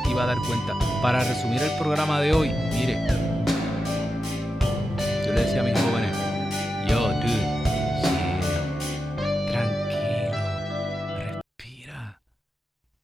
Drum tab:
HH |xxxxxx|xxxxxx|xxxxxx|xxxxxx|
SD |------|---o--|---o--|---o--|
BD |o-o---|o-o---|o-o---|o-o---|

HH |------|
SD |------|
BD |------|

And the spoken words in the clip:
iba a dar cuenta. Para resumir el programa de hoy, mire, yo le decía a mis jóvenes, yo, dude, chill Tranquilo, respira.